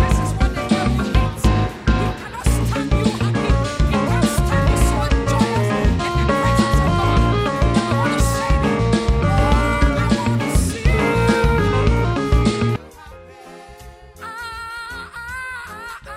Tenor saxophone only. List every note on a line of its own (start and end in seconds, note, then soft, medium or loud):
3.34 3.51 A#3 medium
3.49 3.65 C#4 medium
3.63 3.78 D4 medium
3.79 3.91 D4 medium
3.92 4.09 C#4 medium
4.07 4.23 F4 medium
4.22 4.39 D4 medium
4.37 4.50 F4 medium
4.51 4.68 C#4 medium
4.67 4.80 F4 medium
4.81 4.98 F4 medium
4.97 5.11 D4 medium
5.10 5.25 A#3 medium
5.26 5.39 C#4 medium
5.40 5.57 A#3 medium
5.56 5.85 G#3 medium
5.99 6.27 F4 medium
6.29 6.89 C#4 loud
6.87 7.34 F4 loud
7.33 7.49 G#4 loud
7.47 7.63 C#4 loud
7.62 7.93 F4 loud
7.92 8.06 C#4 loud
8.04 8.22 D4 loud
8.20 8.66 C#4 loud
8.64 9.23 A#3 loud
9.23 10.66 D4 loud
10.93 11.01 A4 medium
11.00 11.60 A#4 loud
11.59 11.90 G#4 loud
11.88 12.06 A#4 loud
12.05 12.20 F4 medium
12.18 12.76 G#4 medium